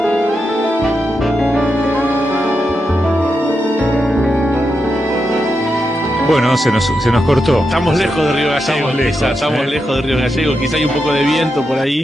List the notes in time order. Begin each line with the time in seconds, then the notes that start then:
Already playing: A#3 D4 F4 G4 F5
0.06 F2 G3 D4 F4 G4 A#4 G5
0.27 G3 D4 F4 C5 A5
0.43 A#3 D4 F4 G4, muted clean electric guitar stroke
0.64 muted clean electric guitar stroke
0.81 A1 G3 D4 F4 A#4 D5 E5 G5
1.02 muted clean electric guitar stroke
1.17 A#1 C4 D4 F4 G#4 G#5
1.21 C5 D5 F5
1.55 G#3 C4 D4 A#4 D5
1.92 D3 C4 F4 D5, muted clean electric guitar stroke
2.12 G#3 C4 D4 A#4
2.29 D3 C4 F4, muted clean electric guitar stroke
2.49 muted clean electric guitar stroke
2.66 muted clean electric guitar stroke, muted fingered electric bass stroke
2.86 F2, muted clean electric guitar stroke
3.04 G#3 C4 D4 A#4 A#5
3.23 G#3 C4 D4 C5
3.41 C4 D4 F4 A#4, muted clean electric guitar stroke
3.62 muted clean electric guitar stroke
3.78 A#1 G#3 C4 D4 A#4
3.98 muted clean electric guitar stroke
4.14 C2 C3 E3 G3 B3 D4 E4 G4 G5
4.52 B3 E4 G4 B4 E5
4.90 C3 B3 E4, muted clean electric guitar stroke
5.10 B3 E4 G4 B4
5.28 C3 B3 E4, muted clean electric guitar stroke
5.47 muted clean electric guitar stroke
5.64 B5, muted clean electric guitar stroke
5.85 muted clean electric guitar stroke
6.02 D2 B3 E4 G4 B4
6.22 B3 E4 G4 D5
6.39 muted clean electric guitar stroke
6.60 muted clean electric guitar stroke
6.76 F#1 B3 E4 G4 B4
6.96 muted clean electric guitar stroke
7.13 F1 F3 G#3 C4 D#4 F4 G4 F5 A5
7.20 A3
7.51 A3 D#4 G4 C5
7.88 C3 A3 D#4 G5, muted clean electric guitar stroke
8.07 A3 D#4 G4 C5
8.25 C3 A3 D#4, muted clean electric guitar stroke
8.46 muted clean electric guitar stroke
8.62 muted clean electric guitar stroke
8.83 muted clean electric guitar stroke
9.00 G1 A3 D#4 G4 C5
9.20 A3 D#4 G4 D5
9.37 muted clean electric guitar stroke
9.57 muted clean electric guitar stroke
9.74 A3 D#4 G4 C5, muted fingered electric bass stroke
9.94 A1, muted clean electric guitar stroke
10.11 A#1 A#3 C4 D4 F4 C5 C6
10.49 A3 D4 F4 C5
10.86 A2 F3 D4 E5 F#5 A5, muted clean electric guitar stroke
11.06 A3 D4 F4 C5
11.23 D3 C4 F4, muted clean electric guitar stroke
11.43 G5, muted clean electric guitar stroke
11.61 A#4 A#5, muted clean electric guitar stroke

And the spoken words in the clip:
Bueno, se nos, se nos cortó. Estamos lejos de Río Gallego, Estamos lejos, quizá, estamos ¿eh? lejos de Río Gallego, quizá hay un poco de viento por ahí.